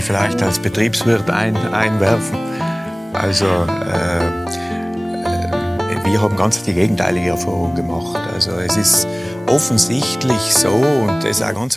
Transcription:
0.00 0.71 A2 soft
0.00 0.21 D4 medium
0.00 0.99 D4 soft
0.18 1.25 F3 soft
0.18 0.47 E4 medium
0.46 1.01 D4 medium
0.46 1.54 A4 soft
0.72 1.76 A2 soft
1.00 1.54 C4 medium
1.00 1.76 D4 soft
1.26 1.76 F3 soft
1.54 1.81 C4 medium
1.54 2.10 A4 soft
1.79 2.02 A2 soft
1.79 2.03 D4 soft
1.79 2.06 E4 medium
2.06 2.59 C3 medium
2.06 2.58 E3 soft
2.06 2.85 A3 soft
2.06 2.33 D4 medium
2.06 3.37 E4 soft
2.06 4.17 G4 soft
2.34 2.58 C4 medium
2.59 3.90 E3 soft
2.59 3.14 E4 medium
2.86 4.15 A3 soft
3.12 4.15 G2 soft
3.12 3.40 D4 medium
3.39 3.67 C4 medium
3.39 4.15 E4 soft
3.64 3.91 D3 soft
3.64 3.94 E4 medium
3.91 4.18 E3 soft
3.91 4.19 A4 medium
4.18 5.23 F2 medium
4.18 4.96 F4 soft
4.18 4.46 A4 medium
4.47 5.28 G4 medium
4.70 6.27 A3 soft
4.97 5.52 F4 soft
5.24 5.77 F2 soft
5.24 5.52 F4 medium
5.53 5.76 D4 medium
5.53 6.31 F4 medium
5.77 6.04 G2 soft
5.77 5.95 A4 medium
5.96 6.03 A4 medium
6.05 6.31 A2 soft
6.05 7.59 A#4 medium
6.30 7.37 A#2 soft
6.30 8.14 D4 soft
6.84 8.13 F3 soft
7.11 8.96 F4 medium
7.37 8.16 F2 medium
7.64 7.89 C3 soft
7.89 8.16 A#2 soft
8.15 9.23 A2 soft
8.15 8.65 D4 medium
8.15 9.49 D4 soft
8.69 9.75 F3 soft
8.69 8.97 E4 medium
8.94 9.47 D4 medium
8.98 10.03 A4 medium
9.24 10.26 A2 medium
9.48 10.01 C4 medium
9.48 10.26 D4 soft
9.76 10.25 F3 medium
10.02 10.29 C4 medium
10.02 11.55 A4 medium
10.29 10.52 A2 medium
10.29 10.52 D4 soft
10.29 10.54 E4 medium
10.55 11.09 C3 medium
10.55 10.80 D4 medium
10.55 11.55 E4 soft
10.83 11.08 D4 medium
11.08 11.55 E3 soft
11.08 11.55 E4 medium
11.37 11.55 A3 medium

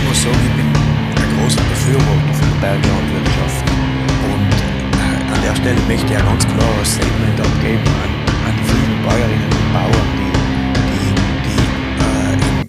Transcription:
0.00 0.94 D2 medium
0.00 0.95 A2 loud
0.00 0.93 D3 loud
0.13 0.28 D1 medium
0.34 0.49 D1 medium
0.34 kick loud
0.34 snare loud
0.34 crash medium
0.54 0.70 D1 medium
0.75 0.91 D1 medium
0.75 kick loud
0.75 snare loud
0.75 crash medium
0.95 1.12 A1 medium
0.95 1.14 D2 medium
0.95 1.16 A2 medium
0.95 1.15 D3 medium
1.15 1.56 D2 medium
1.15 1.33 D2 medium
1.15 1.58 A2 medium
1.15 kick loud
1.15 snare loud
1.15 crash medium
1.19 1.59 D3 loud
1.37 1.53 D1 medium
1.57 1.74 D1 loud
1.57 2.61 D2 medium
1.57 2.62 A2 loud
1.57 kick loud
1.57 snare loud
1.57 crash medium
1.62 2.60 D3 loud
1.79 1.95 D1 medium
2.00 2.16 D1 medium
2.00 kick loud
2.00 snare loud
2.00 crash medium
2.19 2.36 A1 loud
2.42 2.74 D1 medium
2.42 kick loud
2.42 snare medium
2.42 crash medium
2.61 2.81 D2 medium
2.61 2.83 A2 medium
2.61 2.82 D3 medium
2.82 3.00 A1 medium
2.82 3.23 D2 medium
2.82 3.25 A2 medium
2.82 3.26 D3 medium
2.82 kick loud
2.82 snare loud
2.82 crash medium
3.04 3.20 D1 loud
3.24 3.42 C2 medium
3.24 4.28 C3 loud
3.24 4.29 G3 medium
3.24 4.28 C4 medium
3.24 kick loud
3.24 snare loud
3.24 crash medium
3.46 3.62 C2 medium
3.67 3.84 C2 medium
3.67 kick loud
3.67 snare loud
3.67 crash medium
3.88 4.04 C2 medium
4.09 4.25 C2 medium
4.09 kick loud
4.09 snare loud
4.09 crash medium
4.29 4.46 G1 medium
4.29 4.49 C3 medium
4.29 4.50 G3 medium
4.29 4.49 C4 medium
4.50 4.67 C2 loud
4.50 4.91 C3 medium
4.50 4.93 G3 medium
4.50 kick loud
4.50 snare loud
4.50 crash medium
4.55 4.94 C4 medium
4.73 4.88 C2 medium
4.93 5.09 C2 loud
4.93 5.96 C3 medium
4.93 5.97 G3 loud
4.93 kick loud
4.93 snare loud
4.93 crash medium
4.97 5.96 C4 loud
5.14 5.30 C2 loud
5.35 5.51 C2 medium
5.35 kick loud
5.35 snare loud
5.35 crash medium
5.55 5.71 G1 medium
5.77 6.08 C2 medium
5.77 kick loud
5.77 snare medium
5.98 6.17 C3 medium
5.98 6.18 G3 medium
5.98 6.17 C4 medium
5.98 high tom medium
6.18 6.35 G1 loud
6.18 6.58 C3 medium
6.18 6.60 G3 medium
6.18 kick loud
6.18 mid tom medium
6.22 6.61 C4 medium
6.30 mid tom medium
6.40 6.55 A1 medium
6.40 floor tom loud
6.50 floor tom medium
6.59 6.76 D1 medium
6.59 7.62 D2 medium
6.59 7.63 A2 medium
6.59 7.63 D3 loud
6.59 kick loud
6.59 snare loud
6.59 crash medium
6.82 6.97 D1 medium
7.02 7.18 D1 medium
7.02 kick loud
7.02 snare loud
7.02 crash medium
7.23 7.38 D1 medium
7.44 7.59 D1 medium
7.44 kick loud
7.44 snare loud
7.44 crash medium
7.64 7.80 A1 medium
7.64 7.84 D2 medium
7.64 7.85 A2 medium
7.64 7.84 D3 loud
7.85 8.24 D2 medium
7.85 8.01 D2 medium
7.85 8.26 A2 medium
7.85 8.27 D3 medium
7.85 kick loud
7.85 snare loud
7.85 crash medium
8.07 8.22 D1 loud
8.25 8.43 D1 medium
8.25 9.29 D2 medium
8.25 9.30 A2 medium
8.25 9.28 D3 loud
8.25 kick loud
8.25 snare loud
8.25 crash medium
8.47 8.63 D1 loud
8.69 8.84 D1 medium
8.69 kick loud
8.69 snare loud
8.69 crash medium
8.90 9.05 A1 medium
9.10 9.42 D1 medium
9.10 kick loud
9.10 snare loud
9.10 crash medium
9.29 9.51 A2 medium
9.29 9.49 D3 loud
9.34 9.49 D2 medium
9.50 9.67 A1 loud
9.50 9.90 D2 medium
9.50 9.92 A2 medium
9.50 9.93 D3 medium
9.50 kick loud
9.50 snare loud
9.50 crash medium
9.72 9.94 B1 loud
9.91 10.09 C2 loud
9.91 10.95 C3 medium
9.91 10.97 G3 medium
9.91 kick loud
9.91 snare loud
9.91 crash medium
9.96 10.95 C4 loud
10.14 10.30 C2 medium
10.34 10.50 C2 medium
10.34 kick loud
10.34 snare loud
10.34 crash medium
10.56 10.71 C2 medium
10.75 10.91 C2 loud
10.75 kick loud
10.75 snare medium
10.75 crash medium
10.96 11.12 G1 medium
10.96 11.14 C3 medium
10.96 11.17 G3 medium
10.96 11.16 C4 medium
11.16 11.33 C2 medium
11.16 11.56 C3 medium
11.16 11.59 G3 medium
11.16 11.59 C4 loud
11.16 kick loud
11.16 snare loud
11.16 crash medium
11.38 11.54 C2 loud
11.58 11.75 C2 loud
11.58 12.62 C3 loud
11.58 12.62 G3 medium
11.58 kick loud
11.58 snare loud
11.58 crash medium
11.62 12.61 C4 loud
11.80 11.96 C2 loud
12.00 12.16 C2 medium
12.00 kick loud
12.00 snare loud
12.00 crash medium
12.22 12.38 G1 medium
12.42 12.62 C2 medium
12.42 kick medium
12.42 snare loud
12.42 crash medium

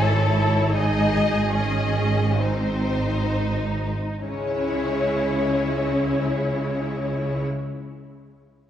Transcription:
0.00 3.88 G#1 medium
0.00 3.88 G#2 soft
0.00 0.75 E4 medium
0.00 0.75 A4 medium
0.00 0.76 C#5 soft
0.74 1.53 D#4 medium
0.74 2.36 G#4 medium
0.74 1.54 D#5 medium
1.52 2.38 C#4 soft
1.56 2.38 D#5 soft
2.38 3.31 C4 soft
2.38 4.25 D#4 soft
2.38 3.93 C5 soft
4.23 7.44 C#2 soft
4.23 7.43 C#3 soft
4.23 7.42 G#3 soft
4.23 7.43 C#4 medium
4.23 7.42 E4 soft
4.23 7.44 C#5 soft

